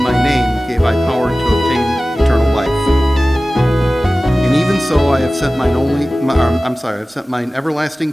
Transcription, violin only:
0, 0, Header, 1, 2, 480
1, 0, Start_track
1, 0, Key_signature, 4, "major"
1, 0, Tempo, 462606
1, 804, Time_signature, 6, 3, 24, 8
1, 8337, End_track
2, 0, Start_track
2, 0, Title_t, "Violin"
2, 0, Program_c, 0, 40
2, 126, Note_on_c, 0, 78, 116
2, 617, Note_off_c, 0, 78, 0
2, 840, Note_on_c, 0, 76, 93
2, 1282, Note_off_c, 0, 76, 0
2, 1348, Note_on_c, 0, 83, 113
2, 1820, Note_on_c, 0, 80, 108
2, 1835, Note_off_c, 0, 83, 0
2, 2069, Note_on_c, 0, 78, 94
2, 2084, Note_off_c, 0, 80, 0
2, 2255, Note_off_c, 0, 78, 0
2, 2261, Note_on_c, 0, 76, 89
2, 2758, Note_on_c, 0, 83, 102
2, 2774, Note_off_c, 0, 76, 0
2, 3283, Note_on_c, 0, 81, 89
2, 3299, Note_off_c, 0, 83, 0
2, 3480, Note_on_c, 0, 80, 94
2, 3495, Note_off_c, 0, 81, 0
2, 3720, Note_on_c, 0, 71, 107
2, 3736, Note_off_c, 0, 80, 0
2, 4202, Note_on_c, 0, 78, 99
2, 4218, Note_off_c, 0, 71, 0
2, 4441, Note_on_c, 0, 75, 112
2, 4457, Note_off_c, 0, 78, 0
2, 5166, Note_on_c, 0, 76, 82
2, 5182, Note_off_c, 0, 75, 0
2, 6364, Note_off_c, 0, 76, 0
2, 6588, Note_on_c, 0, 76, 83
2, 6824, Note_off_c, 0, 76, 0
2, 8337, End_track
0, 0, End_of_file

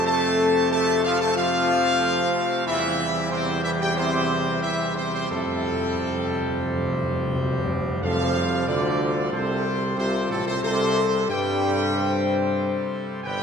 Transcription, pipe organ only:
0, 0, Header, 1, 2, 480
1, 0, Start_track
1, 0, Key_signature, -1, "major"
1, 0, Tempo, 648649
1, 53, Time_signature, 4, 2, 24, 8
1, 2934, Tempo, 677966
1, 5814, Tempo, 651466
1, 9789, End_track
2, 0, Start_track
2, 0, Title_t, "Pipe organ"
2, 0, Program_c, 0, 19
2, 0, Note_on_c, 0, 48, 88
2, 0, Note_on_c, 0, 57, 94
2, 0, Note_on_c, 0, 60, 90
2, 0, Note_on_c, 0, 67, 89
2, 1945, Note_off_c, 0, 67, 0
2, 1959, Note_off_c, 0, 60, 0
2, 1964, Note_off_c, 0, 48, 0
2, 1974, Note_off_c, 0, 57, 0
2, 1974, Note_on_c, 0, 60, 94
2, 1979, Note_on_c, 0, 48, 86
2, 1979, Note_on_c, 0, 55, 97
2, 1980, Note_on_c, 0, 67, 93
2, 5784, Note_off_c, 0, 60, 0
2, 5787, Note_off_c, 0, 48, 0
2, 5787, Note_off_c, 0, 67, 0
2, 5803, Note_off_c, 0, 55, 0
2, 5813, Note_on_c, 0, 69, 76
2, 5814, Note_on_c, 0, 60, 77
2, 5817, Note_on_c, 0, 55, 80
2, 5818, Note_on_c, 0, 48, 81
2, 9624, Note_off_c, 0, 60, 0
2, 9624, Note_off_c, 0, 69, 0
2, 9626, Note_off_c, 0, 48, 0
2, 9626, Note_off_c, 0, 55, 0
2, 9652, Note_on_c, 0, 55, 91
2, 9653, Note_on_c, 0, 67, 86
2, 9654, Note_on_c, 0, 59, 81
2, 9658, Note_on_c, 0, 50, 88
2, 9789, Note_off_c, 0, 50, 0
2, 9789, Note_off_c, 0, 55, 0
2, 9789, Note_off_c, 0, 59, 0
2, 9789, Note_off_c, 0, 67, 0
2, 9789, End_track
0, 0, End_of_file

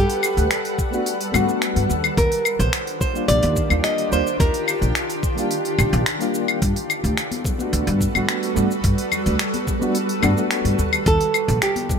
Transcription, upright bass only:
0, 0, Header, 1, 2, 480
1, 0, Start_track
1, 0, Key_signature, 1, "major"
1, 0, Tempo, 555556
1, 1877, Time_signature, 4, 2, 24, 8
1, 10354, End_track
2, 0, Start_track
2, 0, Title_t, "Upright bass"
2, 0, Program_c, 0, 32
2, 319, Note_on_c, 0, 38, 89
2, 391, Note_off_c, 0, 38, 0
2, 1156, Note_on_c, 0, 43, 98
2, 1231, Note_off_c, 0, 43, 0
2, 1522, Note_on_c, 0, 43, 77
2, 1592, Note_off_c, 0, 43, 0
2, 1638, Note_on_c, 0, 39, 82
2, 1786, Note_off_c, 0, 39, 0
2, 1878, Note_on_c, 0, 39, 102
2, 1952, Note_off_c, 0, 39, 0
2, 2240, Note_on_c, 0, 34, 93
2, 2311, Note_off_c, 0, 34, 0
2, 2837, Note_on_c, 0, 34, 106
2, 2912, Note_off_c, 0, 34, 0
2, 2962, Note_on_c, 0, 39, 103
2, 3104, Note_off_c, 0, 39, 0
2, 3200, Note_on_c, 0, 39, 83
2, 3271, Note_off_c, 0, 39, 0
2, 3557, Note_on_c, 0, 39, 79
2, 3632, Note_off_c, 0, 39, 0
2, 3800, Note_on_c, 0, 39, 101
2, 3873, Note_off_c, 0, 39, 0
2, 4160, Note_on_c, 0, 34, 85
2, 4231, Note_off_c, 0, 34, 0
2, 4998, Note_on_c, 0, 34, 99
2, 5072, Note_off_c, 0, 34, 0
2, 5122, Note_on_c, 0, 34, 102
2, 5192, Note_off_c, 0, 34, 0
2, 5720, Note_on_c, 0, 43, 100
2, 5793, Note_off_c, 0, 43, 0
2, 6080, Note_on_c, 0, 38, 89
2, 6151, Note_off_c, 0, 38, 0
2, 6676, Note_on_c, 0, 38, 102
2, 6751, Note_off_c, 0, 38, 0
2, 6800, Note_on_c, 0, 43, 100
2, 6944, Note_off_c, 0, 43, 0
2, 7042, Note_on_c, 0, 43, 79
2, 7112, Note_off_c, 0, 43, 0
2, 7397, Note_on_c, 0, 43, 80
2, 7472, Note_off_c, 0, 43, 0
2, 7638, Note_on_c, 0, 43, 99
2, 7712, Note_off_c, 0, 43, 0
2, 8001, Note_on_c, 0, 38, 88
2, 8072, Note_off_c, 0, 38, 0
2, 8838, Note_on_c, 0, 43, 100
2, 8912, Note_off_c, 0, 43, 0
2, 9199, Note_on_c, 0, 43, 80
2, 9270, Note_off_c, 0, 43, 0
2, 9317, Note_on_c, 0, 39, 75
2, 9465, Note_off_c, 0, 39, 0
2, 9557, Note_on_c, 0, 39, 106
2, 9632, Note_off_c, 0, 39, 0
2, 9921, Note_on_c, 0, 34, 99
2, 9992, Note_off_c, 0, 34, 0
2, 10354, End_track
0, 0, End_of_file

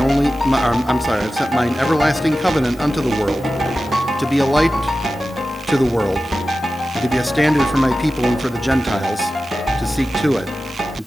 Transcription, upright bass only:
0, 0, Header, 1, 2, 480
1, 0, Start_track
1, 0, Key_signature, -4, "minor"
1, 0, Tempo, 319659
1, 375, Time_signature, 4, 2, 24, 8
1, 16509, End_track
2, 0, Start_track
2, 0, Title_t, "Upright bass"
2, 0, Program_c, 0, 32
2, 0, Note_on_c, 0, 32, 88
2, 1005, Note_off_c, 0, 32, 0
2, 1076, Note_on_c, 0, 36, 106
2, 1531, Note_off_c, 0, 36, 0
2, 1566, Note_on_c, 0, 40, 83
2, 1793, Note_off_c, 0, 40, 0
2, 1799, Note_on_c, 0, 41, 94
2, 2922, Note_off_c, 0, 41, 0
2, 3002, Note_on_c, 0, 34, 91
2, 3677, Note_off_c, 0, 34, 0
2, 3726, Note_on_c, 0, 32, 93
2, 4845, Note_off_c, 0, 32, 0
2, 4924, Note_on_c, 0, 36, 89
2, 5374, Note_off_c, 0, 36, 0
2, 5408, Note_on_c, 0, 40, 70
2, 5634, Note_off_c, 0, 40, 0
2, 5642, Note_on_c, 0, 41, 97
2, 6763, Note_off_c, 0, 41, 0
2, 6849, Note_on_c, 0, 34, 100
2, 7520, Note_off_c, 0, 34, 0
2, 7563, Note_on_c, 0, 32, 88
2, 8682, Note_off_c, 0, 32, 0
2, 8767, Note_on_c, 0, 36, 95
2, 9215, Note_off_c, 0, 36, 0
2, 9241, Note_on_c, 0, 40, 75
2, 9469, Note_off_c, 0, 40, 0
2, 9481, Note_on_c, 0, 41, 91
2, 10601, Note_off_c, 0, 41, 0
2, 10683, Note_on_c, 0, 34, 101
2, 11355, Note_off_c, 0, 34, 0
2, 11401, Note_on_c, 0, 32, 86
2, 12521, Note_off_c, 0, 32, 0
2, 12607, Note_on_c, 0, 36, 97
2, 13054, Note_off_c, 0, 36, 0
2, 13080, Note_on_c, 0, 40, 75
2, 13308, Note_off_c, 0, 40, 0
2, 13319, Note_on_c, 0, 41, 92
2, 14441, Note_off_c, 0, 41, 0
2, 14519, Note_on_c, 0, 34, 88
2, 15195, Note_off_c, 0, 34, 0
2, 15239, Note_on_c, 0, 32, 93
2, 16364, Note_off_c, 0, 32, 0
2, 16439, Note_on_c, 0, 36, 97
2, 16509, Note_off_c, 0, 36, 0
2, 16509, End_track
0, 0, End_of_file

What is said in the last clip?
only, my, um, I'm sorry, I have sent mine everlasting covenant unto the world, to be a light to the world, and to be a standard for my people and for the Gentiles to seek to it, and